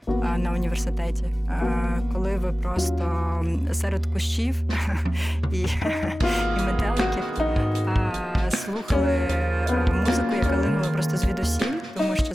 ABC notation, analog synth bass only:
X:1
M:4/4
L:1/16
Q:"Swing 16ths" 1/4=78
K:G#dor
V:1 name="Analog synth bass" clef=bass
G,,,12- G,,,2 D,,2- | D,,12- D,,2 z2 | G,,,4- G,,, z A,,, G,,3 G,,, G,,, z2 D,,2 | D,,4- D,, z D,, D,3 D,, D,, z4 |]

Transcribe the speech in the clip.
на університеті, коли ви просто серед кущів і і метеликів слухали е, музику, яка линула просто звідусіль, тому що